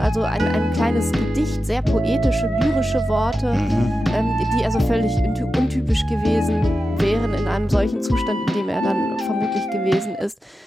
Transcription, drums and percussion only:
0.03 kick medium
0.03 shaker medium
0.40 closed hi-hat medium
0.77 closed hi-hat medium
0.77 shaker soft
1.13 snare loud
1.13 closed hi-hat medium
1.51 shaker soft
1.86 kick loud
1.86 closed hi-hat medium
2.23 kick medium
2.23 shaker soft
2.61 snare loud
2.61 closed hi-hat medium
2.98 shaker medium
3.33 closed hi-hat medium
3.55 snare soft
3.70 closed hi-hat soft
3.70 shaker medium
4.06 snare loud
4.06 closed hi-hat medium
4.44 shaker soft
4.79 kick loud
4.79 closed hi-hat medium
5.16 kick medium
5.16 shaker soft
5.54 snare loud
5.54 closed hi-hat medium
5.89 kick medium
5.89 shaker medium
6.25 closed hi-hat medium
6.48 snare soft
6.62 kick medium
6.62 shaker soft
6.99 snare loud
6.99 closed hi-hat medium
7.37 closed hi-hat soft
7.37 shaker soft
7.72 kick loud
7.72 closed hi-hat medium
8.09 kick medium
8.09 shaker soft
8.48 snare loud
8.48 closed hi-hat medium
8.84 shaker medium
9.18 closed hi-hat medium
9.42 snare soft
9.56 closed hi-hat medium
9.56 shaker medium
9.92 snare loud
9.92 closed hi-hat medium

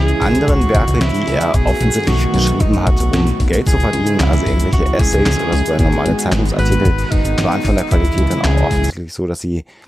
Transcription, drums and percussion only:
0.08 closed hi-hat soft
0.08 cabasa soft
0.21 kick medium
0.21 open hi-hat medium
0.35 closed hi-hat medium
0.35 cabasa medium
0.48 kick loud
0.48 closed hi-hat medium
0.48 cabasa soft
0.61 closed hi-hat soft
0.61 cabasa soft
0.74 kick loud
0.74 closed hi-hat loud
0.88 closed hi-hat medium
0.88 cabasa medium
1.01 snare loud
1.01 closed hi-hat medium
1.01 cabasa soft
1.14 closed hi-hat soft
1.14 cabasa soft
1.28 open hi-hat medium
1.41 closed hi-hat medium
1.41 cabasa medium
1.54 kick loud
1.54 closed hi-hat soft
1.54 cabasa soft
1.67 closed hi-hat soft
1.67 cabasa soft
1.81 closed hi-hat medium
1.94 closed hi-hat medium
1.94 cabasa medium
2.07 snare loud
2.07 closed hi-hat medium
2.07 cabasa medium
2.21 closed hi-hat soft
2.21 cabasa soft
2.34 open hi-hat medium
2.47 closed hi-hat medium
2.47 cabasa medium
2.60 kick loud
2.60 closed hi-hat medium
2.60 cabasa soft
2.73 closed hi-hat soft
2.73 cabasa soft
2.87 kick loud
2.87 closed hi-hat medium
3.00 closed hi-hat medium
3.00 cabasa medium
3.13 snare loud
3.13 closed hi-hat medium
3.13 cabasa soft
3.27 closed hi-hat soft
3.27 cabasa soft
3.40 kick medium
3.40 open hi-hat medium
3.53 closed hi-hat medium
3.53 cabasa medium
3.67 kick loud
3.67 closed hi-hat medium
3.67 cabasa soft
3.80 closed hi-hat soft
3.80 cabasa soft
3.93 closed hi-hat medium
4.07 closed hi-hat medium
4.07 cabasa medium
4.20 snare loud
4.20 clap medium
4.20 closed hi-hat medium
4.20 cabasa medium
4.33 closed hi-hat soft
4.33 cabasa soft
4.46 kick medium
4.46 open hi-hat medium
4.60 closed hi-hat medium
4.60 cabasa medium
4.73 kick loud
4.73 closed hi-hat soft
4.73 cabasa medium
4.86 closed hi-hat soft
4.86 cabasa soft
4.99 kick loud
4.99 closed hi-hat medium
5.13 closed hi-hat soft
5.13 cabasa medium
5.26 snare loud
5.26 clap medium
5.26 closed hi-hat soft
5.26 cabasa soft
5.39 closed hi-hat soft
5.39 cabasa soft
5.52 open hi-hat medium
5.66 closed hi-hat medium
5.66 cabasa medium
5.79 kick loud
5.79 closed hi-hat medium
5.79 cabasa medium
5.92 closed hi-hat soft
5.92 cabasa soft
6.06 closed hi-hat medium
6.19 closed hi-hat medium
6.19 cabasa medium
6.32 snare loud
6.32 clap loud
6.32 closed hi-hat soft
6.32 cabasa medium
6.46 closed hi-hat soft
6.46 cabasa soft
6.59 open hi-hat medium
6.72 closed hi-hat medium
6.72 cabasa medium
6.85 kick loud
6.85 closed hi-hat medium
6.85 cabasa medium
6.99 closed hi-hat soft
6.99 cabasa soft
7.12 kick loud
7.12 closed hi-hat medium
7.25 closed hi-hat soft
7.25 cabasa medium
7.38 snare loud
7.38 clap medium
7.38 closed hi-hat soft
7.38 cabasa medium
7.52 closed hi-hat soft
7.52 cabasa soft
7.65 kick medium
7.65 open hi-hat medium
7.78 closed hi-hat medium
7.78 cabasa medium
7.91 kick loud
7.91 closed hi-hat medium
7.91 cabasa medium
8.05 closed hi-hat soft
8.05 cabasa soft
8.18 closed hi-hat medium
8.31 closed hi-hat medium
8.31 cabasa medium
8.44 snare loud
8.44 clap loud
8.44 closed hi-hat medium
8.44 cabasa medium
8.58 closed hi-hat soft
8.58 cabasa soft
8.71 kick medium
8.71 open hi-hat medium
8.84 closed hi-hat medium
8.84 cabasa medium

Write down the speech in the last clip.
anderen Werke, die er offensichtlich geschrieben hat, um Geld zu verdienen, also irgendwelche Essays oder sogar normale Zeitungsartikel, waren von der Qualität dann auch offensichtlich so, dass sie